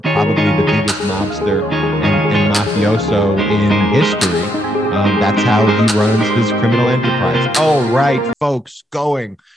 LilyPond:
<<
  \new Staff \with { instrumentName = "Synth arpeggio sound" } { \time 4/4 \key ees \mixolydian \tempo 4 = 144 ees'16 aes'16 bes'16 ees'16 f''16 aes'16 aes'16 des''16 ees'16 aes'16 bes'16 ees'16 f''16 aes'16 aes'16 des''16 | ees'16 aes'16 bes'16 ees'16 f''16 aes'16 aes'16 des''16 ees'16 aes'16 bes'16 ees'16 f''16 aes'16 aes'16 des''16 | ees'16 aes'16 c''16 ees'16 aes''16 aes'16 aes'16 ees''16 ees'16 aes'16 c''16 ees'16 aes''16 aes'16 aes'16 ees''16 | ees'16 aes'16 c''16 ees'16 aes''16 aes'16 aes'16 ees''16 ees'16 aes'16 aes'16 ees'16 c''16 c''16 ees''16 c''16 |
f'16 bes'16 c''16 f'16 bes''16 bes'16 bes'16 f''16 f'16 bes'16 c''16 f'16 bes''16 bes'16 bes'16 f''16 | }
  \new Staff \with { instrumentName = "Clean electric guitar" } { \time 4/4 \key ees \mixolydian <ees ees' f' aes' des''>8. <ees ees' f' aes' des''>8. <ees ees' f' aes' des''>16 r2 r16 | <ees ees' f' aes' des''>8. <ees ees' f' aes' des''>8. <ees ees' f' aes' des''>16 r2 r16 | <aes ees' g' bes' c''>8. <aes ees' g' bes' c''>8. <aes ees' g' bes' c''>16 r2 r16 | <aes ees' g' bes' c''>8. <aes ees' g' bes' c''>8. <aes ees' g' bes' c''>16 r4 <aes ees' g' bes' c''>4~ <aes ees' g' bes' c''>16 |
<c bes f' g' c''>8. <c bes f' g' c''>8. <c bes f' g' c''>16 r2 r16 | }
  \new Staff \with { instrumentName = "Ambient pad" } { \clef bass \time 4/4 \key ees \mixolydian <ees, des f aes>1~ | <ees, des f aes>1 | <aes, c' g'>1~ | <aes, c' g'>1 |
<c bes f'>1 | }
  \new DrumStaff \with { instrumentName = "Drums" } \drummode { \time 4/4 r4 r4 hc4 r4 | r4 r4 hc4 r4 | r4 r4 hc4 r4 | r4 r4 hc4 r4 |
r4 r4 hc4 r4 | }
>>